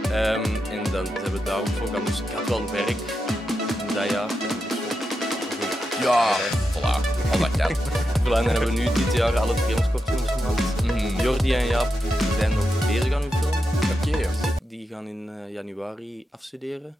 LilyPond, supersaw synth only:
\new Staff \with { instrumentName = "Supersaw synth" } { \time 4/4 \key b \dorian \tempo 4 = 148 <a d' fis' b' fis''>16 r8 <a d' fis' b' fis''>4 <a d' fis' b' fis''>16 <a fis' b'>4. <a d' fis' b' fis''>8~ | <a d' fis' b' fis''>8. <a d' fis' b' fis''>4 <a d' fis' b' e''>8 <a d' fis' b' fis''>16 <a d' fis' b' fis''>16 <a d' fis' b' fis''>8. <a d' fis' b' fis''>8 | <a e' gis' cis''>16 r8 <a e' gis' cis'' fis''>4 <a e' gis' cis'' fis''>16 r8. <a e' gis' cis'' fis''>4 <a e' gis' cis'' fis''>16 | fis''16 r8 <a e' gis' cis'' fis''>16 <a e' gis' cis'' fis''>16 r8 <a e' gis' cis'' fis''>16 <a e' cis'' fis''>16 r16 <a e' gis' cis'' fis''>16 r4 r16 |
<a d' fis' b' fis''>16 r8 <a d' fis' b' fis''>4 <a d' fis' b' fis''>16 <a d' fis' b' fis''>4. <a d' fis' b' fis''>8~ | <a d' fis' b' fis''>8. <a d' fis' b' fis''>4 <a d' fis' b' e''>8 <a d' fis' b' fis''>16 <a d' fis' b' fis''>16 <a d' fis' b' fis''>8. <a d' fis' b' fis''>8 | <a e' gis' cis'' fis''>16 r8 <a e' gis' cis'' fis''>4 <a e' gis' cis'' fis''>16 <a e' gis' cis'' fis''>4. <a e' gis' cis'' fis''>8~ | <a e' gis' cis'' fis''>8. <a e' gis' cis'' fis''>4 <a e' gis' cis'' e''>8 <a e' gis' cis'' fis''>16 <a e' cis''>16 <a e' gis' cis'' fis''>8. <a d' fis' cis'' fis''>8 |
<a d' fis' cis'' fis''>16 r8 <a d' fis' cis'' fis''>4 <a d' fis' cis'' fis''>16 <a d' fis' cis'' fis''>4. <a d' fis' cis'' fis''>8 | }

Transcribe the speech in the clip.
Ehm, en dan zijn we daar ook voor gaan. Dus ik had wel werk in dat jaar. En dan was ik zo van, oké, dan nog een jaartje. hè. Ja, voilà. Als dat kan. Voilà, en dan hebben we nu dit jaar alle drie ons kortfilms gemaakt. Mhm. Jordi en Jaap zijn nog bezig aan hun film. Oké. Dus die, die gaan in eh, januari afstuderen.